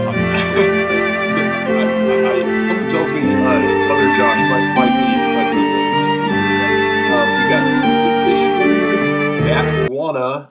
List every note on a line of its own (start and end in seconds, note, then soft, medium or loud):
0.00 0.18 A#2 soft
0.00 0.14 G3 soft
0.00 0.11 A#3 soft
0.00 0.18 A#3 soft
0.00 0.13 F4 soft
0.00 0.18 F4 soft
0.00 3.23 F4 soft
0.00 0.11 G4 soft
0.00 0.18 G4 soft
0.00 0.14 C5 medium
0.14 1.64 F2 soft
0.14 0.52 A3 soft
0.14 3.23 A3 soft
0.14 0.52 G4 soft
0.14 3.19 G4 soft
0.14 1.68 D5 medium
0.52 0.90 A3 soft
0.52 0.90 G4 soft
0.52 1.14 G4 soft
0.90 1.28 A3 soft
0.90 1.53 F4 soft
0.90 1.28 G4 soft
1.28 1.91 C3 soft
1.28 1.66 A3 soft
1.28 1.66 G4 soft
1.67 2.05 A3 soft
1.67 2.29 A3 soft
1.67 2.05 G4 soft
1.67 2.44 C5 medium
2.05 2.43 A3 soft
2.05 2.43 G4 soft
2.05 2.67 G4 soft
2.43 2.83 A3 medium
2.43 3.07 F4 soft
2.43 2.82 G4 medium
2.43 3.22 A4 medium
2.82 3.22 C3 soft
2.82 3.23 A3 soft
2.82 3.22 G4 medium
3.22 4.72 G2 medium
3.22 6.29 G3 soft
3.22 3.64 C4 medium
3.22 6.29 D4 medium
3.22 6.26 G4 soft
3.22 4.01 A4 soft
3.22 4.78 A5 loud
3.62 4.01 A#3 soft
3.62 4.23 G4 soft
4.00 4.40 A3 medium
4.00 4.61 D4 soft
4.00 4.76 G4 medium
4.38 4.99 D3 soft
4.38 4.78 G3 medium
4.76 5.38 A#3 soft
4.76 5.16 C4 medium
4.76 5.52 G4 medium
4.76 5.54 G5 medium
5.14 5.55 A#3 medium
5.14 5.76 G4 soft
5.52 6.33 G3 medium
5.52 6.15 D4 soft
5.52 5.94 A4 medium
5.52 6.29 A#5 medium
5.92 6.54 D3 soft
5.92 6.32 A#4 medium
6.30 7.80 G2 soft
6.30 9.88 G3 soft
6.30 7.09 A3 medium
6.30 9.35 D4 soft
6.30 6.68 G4 medium
6.30 9.88 G4 medium
6.30 7.85 A5 medium
6.69 7.31 G4 soft
6.69 7.09 A4 medium
7.07 7.49 G3 medium
7.07 7.69 D4 soft
7.07 7.84 A#4 medium
7.46 8.08 D3 soft
7.46 7.87 C4 medium
7.83 8.46 A#3 soft
7.83 8.61 A#3 soft
7.83 8.24 A#4 medium
7.83 8.62 G5 medium
8.22 8.61 G4 medium
8.22 8.85 G4 soft
8.60 9.02 A3 medium
8.60 9.24 D4 soft
8.60 9.88 A4 medium
8.60 9.40 D5 medium
9.00 9.39 D3 soft
9.00 9.39 G3 soft
9.38 9.88 D#2 soft
9.38 9.78 D#3 soft
9.38 9.88 F4 soft
9.38 9.88 D#5 medium
9.77 9.88 F3 medium
9.77 9.88 G4 soft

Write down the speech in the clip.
punk band. I, I, I something tells me uh, other Josh might might be might be into to pukeria. Uh, we got f- fish food, bat guano,